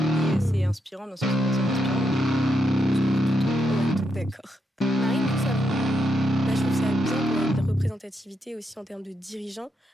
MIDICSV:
0, 0, Header, 1, 2, 480
1, 0, Start_track
1, 0, Key_signature, -3, "minor"
1, 0, Tempo, 898204
1, 1130, Time_signature, 4, 2, 24, 8
1, 4348, End_track
2, 0, Start_track
2, 0, Title_t, "Distorted electric guitar"
2, 0, Program_c, 0, 30
2, 0, Note_on_c, 0, 39, 87
2, 0, Note_on_c, 0, 46, 95
2, 0, Note_on_c, 0, 51, 99
2, 161, Note_off_c, 0, 39, 0
2, 162, Note_off_c, 0, 46, 0
2, 163, Note_off_c, 0, 51, 0
2, 170, Note_on_c, 0, 36, 69
2, 175, Note_on_c, 0, 43, 67
2, 362, Note_off_c, 0, 36, 0
2, 364, Note_off_c, 0, 43, 0
2, 653, Note_on_c, 0, 48, 97
2, 656, Note_on_c, 0, 60, 108
2, 657, Note_on_c, 0, 55, 102
2, 884, Note_off_c, 0, 48, 0
2, 886, Note_off_c, 0, 55, 0
2, 886, Note_off_c, 0, 60, 0
2, 894, Note_on_c, 0, 36, 91
2, 896, Note_on_c, 0, 43, 97
2, 899, Note_on_c, 0, 48, 103
2, 1124, Note_off_c, 0, 36, 0
2, 1126, Note_off_c, 0, 43, 0
2, 1128, Note_off_c, 0, 48, 0
2, 1130, Note_on_c, 0, 36, 85
2, 1134, Note_on_c, 0, 43, 94
2, 1137, Note_on_c, 0, 48, 106
2, 1843, Note_off_c, 0, 36, 0
2, 1845, Note_off_c, 0, 43, 0
2, 1847, Note_off_c, 0, 48, 0
2, 1848, Note_on_c, 0, 39, 85
2, 1850, Note_on_c, 0, 46, 95
2, 1853, Note_on_c, 0, 51, 97
2, 2082, Note_off_c, 0, 39, 0
2, 2083, Note_off_c, 0, 46, 0
2, 2084, Note_off_c, 0, 51, 0
2, 2085, Note_on_c, 0, 36, 68
2, 2088, Note_on_c, 0, 43, 77
2, 2280, Note_off_c, 0, 36, 0
2, 2281, Note_off_c, 0, 43, 0
2, 2570, Note_on_c, 0, 48, 103
2, 2572, Note_on_c, 0, 55, 106
2, 2574, Note_on_c, 0, 60, 105
2, 2803, Note_off_c, 0, 48, 0
2, 2804, Note_off_c, 0, 55, 0
2, 2805, Note_off_c, 0, 60, 0
2, 2809, Note_on_c, 0, 36, 89
2, 2812, Note_on_c, 0, 43, 104
2, 2812, Note_on_c, 0, 48, 109
2, 3042, Note_off_c, 0, 36, 0
2, 3044, Note_off_c, 0, 43, 0
2, 3044, Note_off_c, 0, 48, 0
2, 3048, Note_on_c, 0, 36, 91
2, 3051, Note_on_c, 0, 43, 101
2, 3052, Note_on_c, 0, 48, 118
2, 3762, Note_off_c, 0, 36, 0
2, 3764, Note_off_c, 0, 43, 0
2, 3764, Note_off_c, 0, 48, 0
2, 3766, Note_on_c, 0, 39, 89
2, 3770, Note_on_c, 0, 46, 83
2, 3772, Note_on_c, 0, 51, 102
2, 4001, Note_off_c, 0, 39, 0
2, 4003, Note_off_c, 0, 46, 0
2, 4003, Note_on_c, 0, 36, 67
2, 4004, Note_off_c, 0, 51, 0
2, 4007, Note_on_c, 0, 43, 71
2, 4199, Note_off_c, 0, 36, 0
2, 4201, Note_off_c, 0, 43, 0
2, 4348, End_track
0, 0, End_of_file